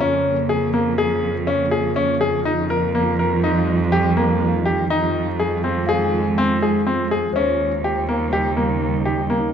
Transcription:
0.00 2.44 F2 medium
0.00 2.42 C#3 medium
0.00 2.42 A#3 medium
0.00 0.36 C#4 medium
0.00 7.31 F4 medium
0.00 1.36 A#5 soft
0.49 0.67 G#4 medium
0.74 0.91 A#3 medium
0.98 1.34 G#4 medium
1.47 1.65 C#4 medium
1.71 1.89 G#4 medium
1.96 2.14 C#4 medium
2.21 2.38 G#4 medium
2.44 4.89 F2 medium
2.44 7.30 D#3 medium
2.44 4.87 G3 medium
2.44 2.63 D#4 medium
2.70 2.88 A#4 medium
2.95 3.12 A#3 medium
3.19 3.37 A#4 medium
3.44 3.79 D#4 medium
3.92 4.10 G4 medium
4.17 4.52 A#3 medium
4.66 4.83 G4 medium
4.89 7.30 F2 medium
4.89 7.32 G#3 medium
4.89 5.26 D#4 medium
5.39 5.57 G#4 medium
5.64 5.81 C4 medium
5.87 6.24 G#4 medium
5.87 7.24 F5 medium
6.05 7.39 G#5 soft
6.38 6.55 C4 medium
6.62 6.80 G#4 medium
6.87 7.04 C4 medium
7.11 7.29 G#4 medium
7.33 9.54 D#2 medium
7.33 9.54 C#3 medium
7.33 9.54 G3 medium
7.33 7.71 C#4 medium
7.33 9.54 D#4 medium
7.33 8.70 C5 medium
7.84 8.02 G4 medium
8.09 8.26 A#3 medium
8.33 8.50 G4 medium
8.57 8.92 A#3 medium
9.05 9.23 G4 medium
9.30 9.48 A#3 medium

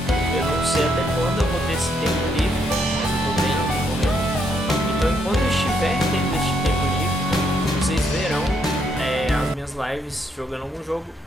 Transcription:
0.07 0.33 E1 medium
0.07 1.38 E2 loud
0.07 1.39 B2 medium
0.07 2.36 E3 medium
0.07 2.37 E3 medium
0.07 2.37 G#3 medium
0.07 2.36 B3 medium
0.07 2.37 B3 medium
0.07 2.37 E4 medium
0.07 2.37 G#4 medium
0.07 2.38 G#4 loud
0.07 0.40 B4 medium
0.07 0.44 F#5 loud
0.07 kick loud
0.07 open hi-hat medium
0.07 cowbell medium
0.11 1.40 E3 loud
0.41 0.65 E1 medium
0.41 1.07 B4 medium
0.41 1.07 E5 loud
0.41 open hi-hat medium
0.74 0.98 E1 medium
0.74 snare loud
0.74 open hi-hat medium
0.74 cowbell medium
1.07 1.31 E1 medium
1.07 1.40 B4 medium
1.07 1.42 E5 medium
1.07 open hi-hat medium
1.39 1.88 E1 medium
1.39 2.36 E2 medium
1.39 2.37 B2 medium
1.39 2.38 E3 medium
1.39 1.73 G#4 medium
1.39 1.73 C#5 medium
1.39 kick loud
1.39 open hi-hat medium
1.39 cowbell medium
1.73 2.37 E4 medium
1.73 2.35 B4 medium
1.73 open hi-hat medium
2.04 2.29 E1 medium
2.04 snare loud
2.04 open hi-hat medium
2.04 cowbell medium
2.37 2.63 F#1 medium
2.37 3.68 D3 medium
2.37 5.32 F#3 medium
2.37 3.70 A3 medium
2.37 5.32 A3 medium
2.37 3.68 D4 loud
2.37 5.36 F#4 medium
2.37 kick loud
2.37 open hi-hat medium
2.41 5.32 F#3 medium
2.41 5.32 D4 medium
2.41 5.33 A4 medium
2.69 2.95 F#1 medium
2.69 3.04 A4 medium
2.69 3.06 D5 loud
2.69 cowbell medium
2.69 crash loud
3.04 3.28 F#1 medium
3.04 3.36 E5 medium
3.04 3.36 A5 medium
3.04 open hi-hat medium
3.36 3.61 F#1 medium
3.36 3.67 D5 medium
3.36 3.68 A5 loud
3.36 snare loud
3.36 open hi-hat medium
3.36 cowbell medium
3.68 3.93 F#1 loud
3.68 5.00 D3 medium
3.68 5.36 A3 medium
3.68 4.99 D4 medium
3.68 3.77 D5 medium
3.68 3.85 F#5 medium
3.68 open hi-hat medium
4.02 4.27 F#1 medium
4.02 4.50 A4 medium
4.02 4.41 E5 loud
4.02 kick loud
4.02 open hi-hat medium
4.02 cowbell medium
4.35 4.59 F#1 medium
4.35 open hi-hat medium
4.41 4.54 D5 loud
4.50 4.69 B4 medium
4.50 4.71 D5 medium
4.68 5.16 C#2 loud
4.68 5.18 A4 medium
4.68 5.19 E5 loud
4.68 snare loud
4.68 open hi-hat medium
4.68 cowbell medium
5.02 kick loud
5.02 open hi-hat medium
5.33 5.58 F#1 medium
5.33 6.63 F#2 loud
5.33 6.64 C#3 medium
5.33 7.94 F#3 medium
5.33 6.65 F#3 loud
5.33 7.94 A3 medium
5.33 7.95 A3 medium
5.33 7.94 C#4 medium
5.33 7.96 C#4 medium
5.33 7.96 F#4 loud
5.33 5.66 A4 medium
5.33 5.65 C#5 loud
5.33 7.94 G#5 medium
5.33 kick loud
5.33 open hi-hat medium
5.33 cowbell loud
5.67 5.91 F#1 medium
5.67 6.30 C#5 medium
5.67 6.29 F#5 loud
5.67 open hi-hat medium
6.00 6.24 F#1 medium
6.00 snare loud
6.00 open hi-hat medium
6.00 cowbell medium
6.32 6.56 F#1 loud
6.32 7.61 F#5 medium
6.32 open hi-hat medium
6.36 7.62 C#5 medium
6.65 7.14 F#1 medium
6.65 7.95 F#2 medium
6.65 7.95 C#3 medium
6.65 7.96 F#3 medium
6.65 kick loud
6.65 open hi-hat medium
6.65 cowbell loud
6.99 open hi-hat medium
7.31 7.55 F#1 medium
7.31 snare loud
7.31 open hi-hat medium
7.31 cowbell medium
7.64 7.88 C#2 medium
7.64 snare medium
7.81 floor tom medium
7.96 8.19 D2 medium
7.96 8.28 D3 loud
7.96 8.29 F#3 medium
7.96 8.29 A3 medium
7.96 8.29 D4 loud
7.96 kick loud
7.96 crash loud
8.30 8.51 D2 medium
8.30 8.62 D3 medium
8.30 8.63 F#3 medium
8.30 8.62 A3 medium
8.30 8.63 D4 medium
8.30 8.46 A5 medium
8.30 open hi-hat medium
8.47 8.63 F#5 medium
8.47 kick medium
8.63 8.84 D2 medium
8.63 8.94 D3 medium
8.63 8.95 F#3 medium
8.63 8.94 A3 medium
8.63 8.95 D4 medium
8.63 8.79 A5 medium
8.63 snare loud
8.63 open hi-hat medium
8.81 8.96 F#5 medium
8.95 9.17 D2 medium
8.95 9.27 D3 medium
8.95 9.27 F#3 medium
8.95 9.27 A3 medium
8.95 9.28 D4 loud
8.95 open hi-hat medium
8.99 9.17 E5 medium
9.15 9.29 F#5 medium
9.28 9.54 D3 medium
9.28 9.50 D3 medium
9.28 9.54 F#3 medium
9.28 9.54 A3 medium
9.28 9.54 D4 medium
9.28 9.54 E5 medium
9.28 kick loud
9.28 open hi-hat medium

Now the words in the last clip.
Eu não sei até quando eu vou ter esse tempo livre, mas eu estou tendo no momento. Então, enquanto eu estiver tendo este tempo livre, vocês verão é, as minhas lives jogando algum jogo